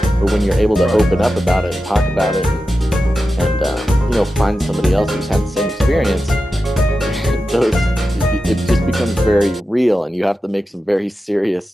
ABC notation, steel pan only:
X:1
M:4/4
L:1/8
Q:1/4=125
K:Bbm
V:1 name="Steel pan"
B z2 e d2 f2 | e c B2 d2 c2 | B2 A z4 e | d2 f2 e d d2 |
f2 e2 d2 c z |]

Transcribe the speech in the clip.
But when you're able to right. open up about it and talk about it and and um, you know find somebody else who's had the same experience, those it, it, just becomes very real, and you have to make some very serious